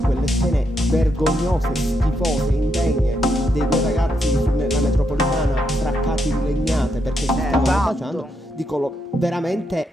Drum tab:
HH |--o---o---oo--o-|--o---o---oo--o-|--o---o---oo--o-|--o---o---oo--o-|
T1 |-o-----o--------|-o-o---o-------o|-o-----o--------|-o-o---o-------o|
T2 |---o------o---o-|---o------------|---o------o---o-|---o----------o-|
BD |o---o---o---o---|o---o---o---o---|o---o---o---o---|----------------|

HH |----------------|
T1 |----------------|
T2 |----------------|
BD |----------------|